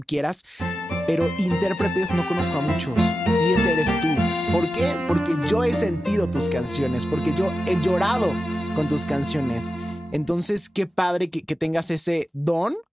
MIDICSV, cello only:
0, 0, Header, 1, 2, 480
1, 0, Start_track
1, 0, Key_signature, -1, "major"
1, 0, Tempo, 607903
1, 479, Time_signature, 2, 2, 24, 8
1, 957, Tempo, 587084
1, 2877, Tempo, 610998
1, 3837, Tempo, 632244
1, 8600, End_track
2, 0, Start_track
2, 0, Title_t, "Cello"
2, 0, Program_c, 0, 42
2, 475, Note_on_c, 0, 41, 37
2, 538, Note_off_c, 0, 41, 0
2, 713, Note_on_c, 0, 41, 34
2, 776, Note_off_c, 0, 41, 0
2, 956, Note_on_c, 0, 41, 38
2, 1021, Note_off_c, 0, 41, 0
2, 1193, Note_on_c, 0, 41, 36
2, 1259, Note_off_c, 0, 41, 0
2, 1439, Note_on_c, 0, 41, 44
2, 1504, Note_off_c, 0, 41, 0
2, 1678, Note_on_c, 0, 41, 42
2, 1743, Note_off_c, 0, 41, 0
2, 1917, Note_on_c, 0, 41, 50
2, 1982, Note_off_c, 0, 41, 0
2, 2157, Note_on_c, 0, 41, 50
2, 2222, Note_off_c, 0, 41, 0
2, 2389, Note_on_c, 0, 41, 61
2, 2455, Note_off_c, 0, 41, 0
2, 2630, Note_on_c, 0, 41, 60
2, 2695, Note_off_c, 0, 41, 0
2, 2875, Note_on_c, 0, 36, 69
2, 2938, Note_off_c, 0, 36, 0
2, 3115, Note_on_c, 0, 36, 58
2, 3178, Note_off_c, 0, 36, 0
2, 3356, Note_on_c, 0, 41, 56
2, 3419, Note_off_c, 0, 41, 0
2, 3601, Note_on_c, 0, 41, 52
2, 3664, Note_off_c, 0, 41, 0
2, 3841, Note_on_c, 0, 41, 49
2, 3902, Note_off_c, 0, 41, 0
2, 4078, Note_on_c, 0, 41, 47
2, 4138, Note_off_c, 0, 41, 0
2, 4314, Note_on_c, 0, 41, 44
2, 4707, Note_off_c, 0, 41, 0
2, 4789, Note_on_c, 0, 41, 44
2, 5194, Note_off_c, 0, 41, 0
2, 5279, Note_on_c, 0, 41, 30
2, 7691, Note_off_c, 0, 41, 0
2, 8600, End_track
0, 0, End_of_file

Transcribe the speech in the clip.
quieras, pero intérpretes no conozco a muchos y ese eres tú. ¿Por qué? Porque yo he sentido tus canciones, porque yo he llorado con tus canciones. Entonces, qué padre que, que tengas ese don